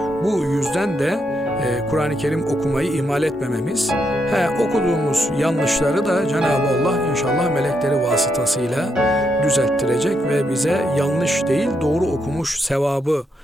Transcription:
Already playing: grand piano F#2 C#3 A3 C#4 A4 C#5 F#5 A5 B5, clarinet A4
0.08 grand piano C#4
0.27 grand piano A4
0.46 grand piano C#4
0.65 grand piano A4 G#5, clarinet B4
0.87 grand piano C#4
1.07 grand piano A3, clarinet C#5
1.28 grand piano C#3
1.46 grand piano A1 A4 C#5 F#5
1.67 grand piano A2
1.88 grand piano A3
2.07 grand piano C#4
2.27 grand piano A4, clarinet A4
2.47 grand piano C#4
2.67 grand piano A4
2.87 grand piano C#4
3.08 clarinet F#4, grand piano A4
3.28 grand piano C#4
3.49 grand piano A3
3.70 grand piano A2
3.89 grand piano C#2 C#5 E5 G#5, clarinet B4
4.11 grand piano C#3
4.32 grand piano A3
4.53 grand piano C#4
4.72 grand piano E4 F#5, clarinet A4
4.96 grand piano C#4
5.17 grand piano A3, clarinet B4
5.38 grand piano C#4
5.58 grand piano E4 A4 C#5 E5, clarinet C#5
5.81 grand piano C#4
6.01 grand piano A3, clarinet A4
6.22 grand piano C#3
6.41 grand piano B1 D5 E5 G#5, clarinet G#4
6.65 grand piano B2
6.86 grand piano B3
7.07 grand piano D4
7.27 grand piano E4 F#5, clarinet B4
7.49 grand piano D4
7.70 grand piano B3, clarinet D5
7.90 grand piano D4
8.11 grand piano E4 G#4 B4 E5
8.33 grand piano D4
8.54 grand piano B3
8.75 grand piano B2
8.95 grand piano C#2 A4 C#5 F#5, clarinet C#5
9.18 grand piano C#3
9.39 grand piano A3
9.60 grand piano C#4
9.81 grand piano E4, clarinet A4
10.04 grand piano C#4
10.24 grand piano A3 E5, clarinet B4
10.47 grand piano C#4
10.68 grand piano F#2 C#4 F#4 A4, clarinet C#5
10.93 grand piano C#3
11.16 grand piano A3
11.41 grand piano C#4
11.65 grand piano E2 E4 B4, clarinet E4
11.91 grand piano B2
12.15 grand piano A3

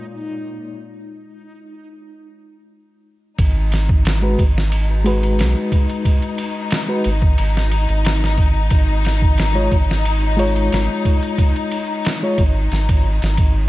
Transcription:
Already playing: string section A#2, reed electric piano G#3 F4 C#5, synth texture D#4
3.39 analog synth bass G#1, string section D#4, kick, ride
3.72 snare, ride
3.89 kick
4.05 snare, ride
4.22 reed electric piano G#3 F#4 B4
4.39 analog synth bass G#1, kick, ride
4.58 snare
4.72 ride
5.04 reed electric piano G#3 F#4 B4, ride
5.23 ride
5.39 analog synth bass B1, snare, ride
5.72 kick, ride
5.89 ride
6.05 kick, ride
6.22 ride
6.38 ride
6.71 snare, ride
6.88 reed electric piano G#3 F#4 B4
7.04 analog synth bass G#1, ride
7.22 kick
7.38 analog synth bass G#1, ride
7.57 snare
7.71 ride
7.89 analog synth bass G#1, ride
8.05 snare, ride
8.24 snare
8.38 kick, ride
8.71 analog synth bass G#1, kick, ride
9.05 snare, ride
9.22 kick
9.38 snare, ride
9.55 reed electric piano G#3 F4 C#5
9.72 analog synth bass G#1, kick, ride
9.91 snare
10.05 ride
10.37 reed electric piano G#3 F4 C#5, ride
10.56 ride
10.72 analog synth bass G#1, snare, ride
11.05 kick, ride
11.22 ride
11.38 kick, ride
11.56 ride
11.71 ride
12.05 snare, ride
12.22 reed electric piano G#3 F4 C#5
12.38 analog synth bass G#1, kick, ride
12.72 analog synth bass G#1, snare, ride
12.89 kick, ride
13.22 analog synth bass G#1, snare, ride
13.37 kick, ride

